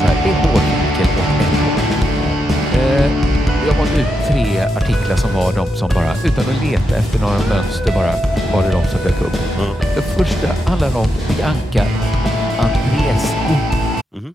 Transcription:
Already playing: lead electric guitar F#5
0.07 fingered electric bass D2, overdriven electric guitar D3 F#3 A3 D4 F#4 A4, kick, crash
0.44 kick
0.55 fingered electric bass D2, overdriven electric guitar D3 D4 F#4 A4, snare, crash
0.79 fingered electric bass D2, overdriven electric guitar D3 F#3 A3 D4 F#4 A4
1.04 fingered electric bass D2, overdriven electric guitar D3 D4 F#4 A4, kick, snare
1.16 snare
1.29 fingered electric bass D2
1.41 snare
1.53 fingered electric bass D2, overdriven electric guitar D3 F#3 A3 D4 F#4 A4, snare
1.77 fingered electric bass A1, overdriven electric guitar A2 E3 A3 E4 A4, snare
1.90 snare
2.01 fingered electric bass D2, overdriven electric guitar D3 A3 D4 F#4 A4, kick, open hi-hat
2.26 fingered electric bass D2, overdriven electric guitar A3 D4 F#4
2.49 fingered electric bass D2, overdriven electric guitar D3 A3 D4, snare, open hi-hat
2.54 overdriven electric guitar F#4
2.74 fingered electric bass D2, overdriven electric guitar D3 D4 F#4 A4, kick
2.98 fingered electric bass D2, kick
3.21 fingered electric bass B1, overdriven electric guitar A3 D4 F#4, kick
3.35 kick
3.46 fingered electric bass D2, overdriven electric guitar D3 A3 D4 F#4 A4, lead electric guitar B4, kick
3.70 fingered electric bass G#1, overdriven electric guitar A3 D4 F#4, lead electric guitar D5, kick
3.85 snare
3.96 fingered electric bass A1, lead electric guitar E5, kick, crash
4.19 fingered electric bass A1, open hi-hat
4.32 kick
4.44 fingered electric bass A1, lead electric guitar E5, open hi-hat
4.69 open hi-hat
4.81 lead electric guitar C#5, kick
4.92 fingered electric bass A1, lead electric guitar B4, kick, open hi-hat
5.18 fingered electric bass A1, kick, open hi-hat
5.41 fingered electric bass A1, open hi-hat
5.66 fingered electric bass A1, open hi-hat
5.90 fingered electric bass A1, lead electric guitar C#5, kick, open hi-hat
6.15 fingered electric bass A1, open hi-hat
6.28 kick
6.40 fingered electric bass A1, snare, open hi-hat
6.65 open hi-hat
6.77 kick
6.89 fingered electric bass A1, kick, open hi-hat
7.13 fingered electric bass A1, kick, open hi-hat
7.26 snare
7.38 fingered electric bass F#1, lead electric guitar B4, snare, open hi-hat
7.63 fingered electric bass E1, open hi-hat
7.87 fingered electric bass E1, lead electric guitar E5, kick, open hi-hat
8.10 fingered electric bass E1, open hi-hat
8.24 kick
8.35 fingered electric bass E1, lead electric guitar E5, snare, open hi-hat
8.61 open hi-hat
8.70 lead electric guitar D5, kick
8.83 fingered electric bass E1, lead electric guitar B4, kick, open hi-hat
9.09 fingered electric bass E1, kick, open hi-hat
9.32 fingered electric bass E1, snare, open hi-hat
9.57 fingered electric bass E1, open hi-hat
9.81 fingered electric bass E1, lead electric guitar D5, kick, open hi-hat
10.05 fingered electric bass E1, open hi-hat
10.19 kick
10.31 fingered electric bass E1, snare, open hi-hat
10.56 open hi-hat
10.67 kick
10.80 fingered electric bass E1, kick, open hi-hat
11.04 fingered electric bass E1, kick, open hi-hat
11.18 snare
11.28 fingered electric bass E1, snare, open hi-hat
11.52 fingered electric bass B1, open hi-hat
11.77 fingered electric bass A1, overdriven electric guitar A2, kick, open hi-hat
12.01 fingered electric bass A1, overdriven electric guitar E3 E4, open hi-hat
12.14 kick
12.25 fingered electric bass A1, overdriven electric guitar E3 A3, lead electric guitar E5, snare, open hi-hat
12.49 overdriven electric guitar A3 C#4, lead electric guitar E5, open hi-hat
12.63 kick
12.74 fingered electric bass A1, overdriven electric guitar E3 E4, lead electric guitar G5, kick, open hi-hat
12.98 fingered electric bass A1, overdriven electric guitar C#4, lead electric guitar A5, kick, open hi-hat
13.24 fingered electric bass A1, overdriven electric guitar A3 E4, snare, open hi-hat
13.45 fingered electric bass A1, overdriven electric guitar A3 C#4, lead electric guitar G5, open hi-hat
13.70 fingered electric bass A1, overdriven electric guitar A2, lead electric guitar A5, kick, open hi-hat
13.94 fingered electric bass A1, overdriven electric guitar E3 E4, lead electric guitar A5, open hi-hat

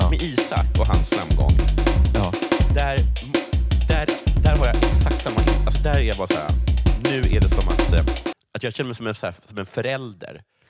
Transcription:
0.01 kick, closed hi-hat
0.19 open hi-hat
0.38 snare, closed hi-hat
0.57 kick, closed hi-hat
0.75 kick, closed hi-hat
0.85 closed hi-hat
0.93 808-style bass G1, snare, closed hi-hat
1.12 snare, closed hi-hat
1.22 closed hi-hat
1.30 808-style bass F1, closed hi-hat
1.40 kick
1.49 808-style bass G1, kick, closed hi-hat
1.59 snare
1.68 closed hi-hat
1.78 snare
1.87 snare, closed hi-hat
1.96 808-style bass D2, kick
2.05 kick, closed hi-hat
2.15 snare
2.24 closed hi-hat
2.33 snare
2.42 snare, closed hi-hat
2.52 snare
2.60 808-style bass F1, closed hi-hat
2.70 kick
2.79 closed hi-hat
2.98 kick, closed hi-hat
3.16 open hi-hat
3.35 snare, closed hi-hat
3.53 kick, closed hi-hat
3.71 kick, closed hi-hat
3.81 closed hi-hat
3.90 808-style bass G1, snare, closed hi-hat
4.08 snare, closed hi-hat
4.18 closed hi-hat
4.27 808-style bass F1, closed hi-hat
4.37 kick
4.46 808-style bass G1, kick, closed hi-hat
4.55 snare
4.64 closed hi-hat
4.74 snare
4.83 snare, closed hi-hat
4.92 808-style bass D2, kick
5.01 kick, closed hi-hat
5.11 snare
5.19 closed hi-hat
5.29 snare
5.38 808-style bass G1, snare, closed hi-hat
5.47 snare
5.75 closed hi-hat
5.94 kick, closed hi-hat
6.12 open hi-hat
6.30 snare, closed hi-hat
6.49 kick, closed hi-hat
6.68 kick, closed hi-hat
6.77 closed hi-hat
6.86 808-style bass F1, snare, closed hi-hat
7.05 snare, closed hi-hat
7.15 closed hi-hat
7.23 808-style bass D#1, closed hi-hat
7.33 kick
7.42 808-style bass F1, kick, closed hi-hat
7.52 snare
7.61 closed hi-hat
7.70 snare
7.79 snare, closed hi-hat
7.89 808-style bass C2, kick
7.98 kick, closed hi-hat
8.08 snare
8.16 closed hi-hat
8.26 snare

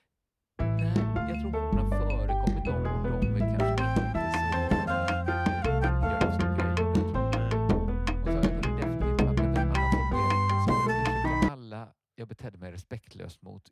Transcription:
0.59 upright bass A1, upright piano E3 E4, high conga
0.77 high conga, claves
0.96 upright piano A3 A4, high conga
1.16 upright bass D2, upright piano F4 F5, high conga
1.34 high conga, claves
1.53 upright piano A3 A4, high conga
1.73 upright bass G1, high conga
1.91 upright piano D4 D5, high conga
2.10 high conga, claves
2.28 upright piano G4 G5, high conga
2.47 high conga
2.65 upright bass E1, upright piano B3 B4, claves
2.84 upright piano G#3 G#4, high conga
3.03 upright piano B3 B4, high conga
3.21 upright bass A1, high conga, claves
3.40 upright piano E4 E5, high conga
3.59 upright piano G3 G4, flute E5, high bongo, high conga
3.77 upright piano C4 C5, flute G5, high conga, high timbale, claves
3.96 high bongo, high conga, low timbale
4.14 upright bass E2, upright piano E4 E5, flute A5, high conga
4.34 high bongo, high conga, high timbale, claves
4.52 upright piano C4 C5, high conga, high timbale
4.70 upright bass F2, flute A5, high bongo, low bongo, high conga, low timbale
4.87 upright piano C4 C5, flute F5, high conga
5.08 high bongo, high conga, high timbale, claves
5.25 upright piano F3 F4, flute G5, high conga
5.46 high bongo, high conga, high timbale, low timbale
5.62 upright bass C2, upright piano A3 A4, flute F5, high bongo, high timbale, claves
5.81 upright piano F3 F4, flute G5, high bongo, high conga
6.01 upright bass E2, upright piano A3 A4, flute F5, high bongo, high conga
6.21 upright bass F2, high bongo, low bongo, high conga, high timbale, low timbale, claves
6.39 upright piano F3 F4, high bongo, high conga, high timbale
6.58 upright piano F3 F4, high bongo, high conga
6.77 upright piano A3 A4, high conga, high timbale, claves
6.95 high bongo, high conga, low timbale
7.14 upright bass A1, upright piano C4 C5, high conga
7.32 high bongo, high conga, high timbale, claves
7.51 upright piano A3 A4, high conga, high timbale
7.69 upright bass E1, high bongo, low bongo, high conga, low timbale
7.88 upright piano B3 B4, high conga
8.06 high bongo, high conga, high timbale, claves
8.25 upright piano E3 E4, high conga
8.43 high bongo, high conga, high timbale, low timbale
8.62 upright bass B1, upright piano G#3 G#4, high bongo, high timbale, claves
8.81 upright piano E3 E4, high bongo, high conga
8.99 upright bass B1, upright piano G#3 G#4, high bongo, high conga
9.18 upright bass C2, high bongo, low bongo, high conga, high timbale, low timbale, claves
9.37 upright piano E3 E4, high bongo, high conga, high timbale
9.55 upright piano E3 E4, flute G5, high bongo, high conga
9.74 upright piano G3 G4, flute B5, high conga, high timbale, claves
9.92 high bongo, high conga, low timbale
10.11 upright bass G2, upright piano B3 G4, flute C6, high conga
10.30 high bongo, high conga, high timbale, claves
10.48 upright piano G3 G4, high conga, high timbale
10.67 upright bass B1, flute C6, high bongo, low bongo, high conga, low timbale
10.86 upright piano A3 A4, flute A5, high conga
11.05 high bongo, high conga, high timbale, claves
11.24 upright piano D#3 D#4, flute B5, high conga
11.42 high bongo, high conga, high timbale, low timbale

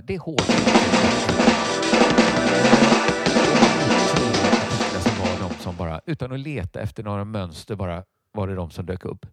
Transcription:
0.38 detuned saw bass E1, string machine E4 G4 B4 D5, kick, open hi-hat
0.48 detuned saw bass B1, snare
0.57 kick, open hi-hat
0.66 snare
0.74 snare, open hi-hat
0.92 snare, open hi-hat
1.03 snare
1.11 open hi-hat
1.20 closed hi-hat
1.29 detuned saw bass B1, kick, open hi-hat
1.39 snare
1.46 snare, open hi-hat
1.57 snare
1.65 detuned saw bass E1, open hi-hat
1.74 closed hi-hat
1.82 detuned saw bass E1, open hi-hat
1.92 detuned saw bass B1, snare
2.00 snare, open hi-hat
2.10 kick
2.18 snare, open hi-hat
2.28 kick
2.36 kick, open hi-hat
2.45 snare
2.54 open hi-hat
2.64 snare
2.72 snare, open hi-hat
2.81 snare, open hi-hat
2.90 snare, open hi-hat
3.08 kick, open hi-hat
3.26 detuned saw bass E1, kick, open hi-hat, tambourine
3.35 detuned saw bass B1, snare
3.44 kick, open hi-hat, tambourine
3.54 snare
3.62 snare, open hi-hat, tambourine
3.80 open hi-hat, tambourine
3.90 snare
3.98 open hi-hat, tambourine
4.08 closed hi-hat
4.16 detuned saw bass B1, kick, open hi-hat, tambourine
4.33 kick, snare, open hi-hat, tambourine
4.43 snare
4.52 detuned saw bass E1, snare, open hi-hat, tambourine
4.70 detuned saw bass E1, open hi-hat
4.79 detuned saw bass B1, snare
4.89 tambourine
5.06 snare, open hi-hat, tambourine
5.16 kick
5.24 snare, open hi-hat, tambourine
5.34 snare
5.42 open hi-hat
5.50 snare, open hi-hat
5.60 detuned saw bass B1, snare, open hi-hat, tambourine
5.69 snare, open hi-hat
5.77 snare, open hi-hat, tambourine
5.87 snare, open hi-hat
5.96 detuned saw bass D1, open hi-hat, tambourine
6.05 snare

